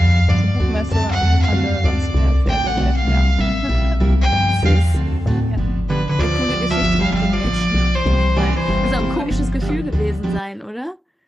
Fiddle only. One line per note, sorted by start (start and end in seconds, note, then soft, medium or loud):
0.00 0.31 F5 loud
0.29 0.80 D5 medium
0.91 1.09 A5 medium
1.11 1.40 F#5 loud
1.42 1.87 F5 medium
1.85 2.35 D5 medium
2.49 2.68 G5 loud
2.67 2.96 F#5 medium
2.97 3.42 F5 loud
3.40 3.91 E5 medium
4.21 4.61 G5 loud
4.65 4.77 F5 medium
5.89 6.07 B4 medium
6.09 6.21 B4 medium
6.20 6.70 D5 loud
6.70 6.99 E5 loud
7.01 7.12 F5 loud
7.14 7.35 F5 loud
7.33 7.97 D5 loud
7.95 8.39 C5 loud
8.37 8.56 D5 medium
8.56 9.15 C5 medium